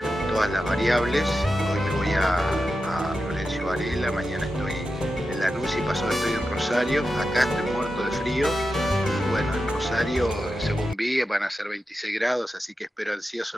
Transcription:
Already playing: C2 D2 A4
0.03 F3 F4 F5, high bongo, high conga, short guiro, maracas
0.19 G1 B3 B4 D5, high bongo, high conga, short guiro, claves, maracas
0.34 high bongo, high conga, long guiro, maracas
0.51 F3 F4 F5, high bongo, high conga
0.66 C2 D2 B3 A4 B4 D5, high bongo, low bongo, high conga, short guiro, claves, maracas
0.82 high bongo, high conga, short guiro, maracas
0.97 E2 E3 E4 B4 E5, high bongo, long guiro, maracas
1.12 G2 G3 G4 B4 D5, high conga, claves, maracas
1.28 high bongo, high conga, short guiro, maracas
1.43 G2 G3 G4 B4 E5, high conga, short guiro, maracas
1.59 E3 E4 E5, high bongo, high conga, long guiro, claves, maracas
1.75 E2 G3 G4 C5, high bongo, high conga
1.89 C2, high bongo, low bongo, high conga, short guiro, maracas
2.06 D2 E3 E4 B4 E5, high bongo, high conga, short guiro, maracas
2.21 D2 A#4, high bongo, high conga, long guiro, claves, maracas
2.37 G2 G3 G4 A#4 D5, high conga, maracas
2.52 E3 E4 E5, high bongo, high conga, short guiro, maracas
2.67 G2 G3 G4 A#4, high bongo, high conga, short guiro, claves, maracas
2.83 high bongo, high conga, long guiro, maracas
2.98 E3 E4 E5, high bongo, high conga, maracas
3.14 B1 G3 G4 A#4, high bongo, low bongo, short guiro, claves, maracas
3.29 high bongo, high conga, short guiro, maracas
3.45 D3 D4 D5, high bongo, high conga, long guiro, maracas
3.61 F#3 F#4 A4, high conga, claves
3.76 high bongo, high conga, short guiro, maracas
3.91 F#2 F#3 F#4 A4, high bongo, high conga, short guiro, maracas
4.07 D3 D4 D5, high bongo, high conga, long guiro, claves, maracas
4.23 F#3 F#4 A4, high bongo, high conga, maracas
4.38 A1, high bongo, low bongo, high conga, short guiro, maracas
4.54 C3 C4 C5, high bongo, high conga, short guiro, maracas
4.70 high bongo, long guiro, claves, maracas
4.85 E3 E4 G4, high conga, maracas
5.01 C3 C4 C5, high bongo, high conga, short guiro, maracas
5.16 D2 F#3 F#4 A4, high bongo, high conga, short guiro, claves, maracas
5.32 high bongo, high conga, long guiro, maracas
5.48 C3 C4 C5, high bongo, high conga, maracas
5.63 G1 C2 F#3 F#4 A4, high bongo, low bongo, high conga, short guiro, claves, maracas
5.79 high bongo, high conga, short guiro, maracas
5.95 D2 F#3 F#4 B4 F#5, high bongo, high conga, long guiro, maracas
6.10 F#2 B3 B4 D5, high conga, claves, maracas
6.26 high bongo, high conga, short guiro, maracas
6.41 D2 B3 B4 D5, high bongo, high conga, short guiro, maracas
6.56 D2 F#3 F#4 A4 F#5, high bongo, high conga, long guiro, claves, maracas
6.72 D2 B3 B4 D5, high conga, maracas
6.87 G1 F#2 D5, high bongo, low bongo, high conga, short guiro, maracas
7.03 D2 F#3 F#4 B4 F#5, high bongo, high conga, short guiro, maracas
7.19 high bongo, high conga, long guiro, claves, maracas
7.35 D2 B3 A4 B4 D5, high conga, maracas
7.50 F#3 F#4 F#5, high bongo, high conga, short guiro, maracas
7.66 G1 D2 B3 B4 D5, high bongo, high conga, short guiro, claves, maracas
7.82 high bongo, high conga, long guiro, maracas
7.97 G3 G4 G5, high bongo, high conga
8.12 C2 B3 B4 D5, high bongo, low bongo, high conga, short guiro, claves, maracas
8.28 high bongo, high conga, short guiro, maracas
8.43 G3 G4 E5 G5, high bongo, high conga, long guiro, maracas
8.59 high conga, claves, maracas
8.74 G3 B3 B4 C5 D5, high bongo, high conga, short guiro, maracas
8.90 G2 G3 G4 G5, high bongo, high conga, short guiro, maracas
9.04 E3 B3 B4 C5, high bongo, high conga, low conga, long guiro, claves, maracas
9.19 C3 C4 A4 B4 C5, high bongo, high conga, low conga, maracas
9.37 B1, high bongo, low bongo, high conga, short guiro, maracas
9.52 B2 A3 G4 A4 B4, high bongo, short guiro, maracas
9.68 D3 A4, high bongo, high conga, long guiro, claves, maracas
9.84 F3 F4 F5, high conga, maracas
10.00 high bongo, high conga, short guiro, maracas
10.15 E2 G#3 G#4 C5, high bongo, short guiro, claves, maracas
10.31 high bongo, high conga, long guiro, maracas
10.46 G#3 G#4 C5, high bongo, high conga, maracas
10.62 A1, high bongo, low bongo, high conga, short guiro, claves, maracas
10.77 E3 E4 E5, high bongo, short guiro, maracas

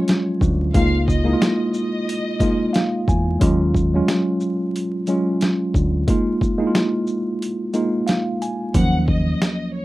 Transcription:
Already playing: F3 F#3 G#3 C#4 F4 C#5
0.08 snare, closed hi-hat
0.41 D2, kick, shaker
0.73 C#2 G#3 A#3 D#4 F4 F5, kick, closed hi-hat
1.08 D#5, kick, shaker
1.24 G#3 A#3 D#4 E4
1.33 F4
1.42 snare, closed hi-hat
1.73 D#5, shaker
2.09 closed hi-hat
2.40 G#3 A#3 D#4 F4, kick, closed hi-hat, shaker
2.73 F5, snare, closed hi-hat
3.08 E2 G#5, kick, shaker
3.40 D#2 F#3 G#3 C#4 F4, kick, closed hi-hat
3.75 kick, shaker
3.94 F#3 G#3 C#4 F4
4.08 snare, closed hi-hat
4.40 shaker
4.76 closed hi-hat
5.07 F#3 G#3 C#4 F4, closed hi-hat, shaker
5.41 snare, closed hi-hat
5.74 D2, kick, shaker
6.07 G#3 A#3 D#4 F4, kick, closed hi-hat
6.41 kick, shaker
6.58 G#3 A#3 D#4 E4
6.67 F4
6.75 snare, closed hi-hat
7.07 shaker
7.42 closed hi-hat
7.73 G#3 A#3 D#4 F4, closed hi-hat, shaker
8.07 F5, snare, closed hi-hat
8.42 G#5, closed hi-hat, shaker
8.74 D#2 F3 F#3 A#3 C#4 F#5, kick, closed hi-hat
9.08 D#5, kick
9.42 snare, closed hi-hat
9.74 C#5

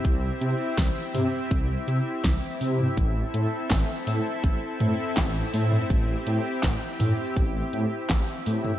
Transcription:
Already playing: C4 E4 G4 E5
0.05 C2, kick, closed hi-hat
0.41 C3, closed hi-hat
0.78 C2, kick, snare, closed hi-hat
1.14 C3, mid tom, open hi-hat
1.51 C2, kick, closed hi-hat
1.88 C3, closed hi-hat
2.24 C2, kick, snare, closed hi-hat
2.61 C3, open hi-hat
2.79 mid tom
2.97 A1 C4 A4, kick, closed hi-hat
3.34 A2, closed hi-hat
3.71 A1, kick, snare, clap, closed hi-hat
4.07 A2, open hi-hat
4.44 A1, kick, closed hi-hat
4.80 A2, closed hi-hat, mid tom
5.17 A1, kick, snare, clap, closed hi-hat
5.54 A2, open hi-hat
5.72 mid tom
5.90 A1 G4, kick, closed hi-hat
6.27 A2, closed hi-hat
6.63 A1, kick, snare, clap, closed hi-hat
7.00 A2, mid tom, open hi-hat
7.36 A1, kick, closed hi-hat
7.73 A2, closed hi-hat
8.10 A1, kick, snare, clap, closed hi-hat
8.46 A2, open hi-hat
8.65 mid tom

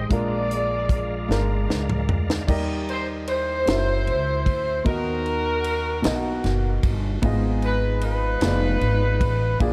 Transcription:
Already playing: G#3 D#4 G4 A4 A#4
0.09 A#1 A#2 G#3 D4 F4 A#4 D5 F5 A#5, kick, closed hi-hat
0.13 F4 G#4 D5
0.51 closed hi-hat
0.89 kick, closed hi-hat
1.28 G1 G#3 D4 F4 A#4, snare
1.68 C#2, snare
1.90 mid tom
2.08 D2, floor tom
2.30 snare
2.47 D#2 G3 D#4 G4 A#4 D5 D#5, kick, crash
2.89 C5, ride
3.27 E4 C5, ride
3.65 F#1 C#4 E4 F#4 A#4 E5, snare, ride
4.07 C#2, ride
4.46 D2, kick, ride
4.84 D#2 D#3 B3 D#4 F#4 A#4 D#5, kick, ride
4.89 F#4
5.26 ride
5.64 ride
6.02 B1 B2 D#4 F#4 A#4 D#5, snare, ride
6.06 A#3 B3
6.44 F#1, snare, ride
6.83 G1, kick, ride
7.22 G#1 G#2 B3 D#4 F4 G#4 D#5, kick, ride
7.62 B4, ride
8.01 D#4 F4 B4, ride
8.41 F1 B3 D#4 F4 G#4 D5, snare, ride
8.81 G#1, ride
9.20 A1, kick, ride
9.60 A#1 A#2 A#3 D4 F4 G#4 D5, kick, ride

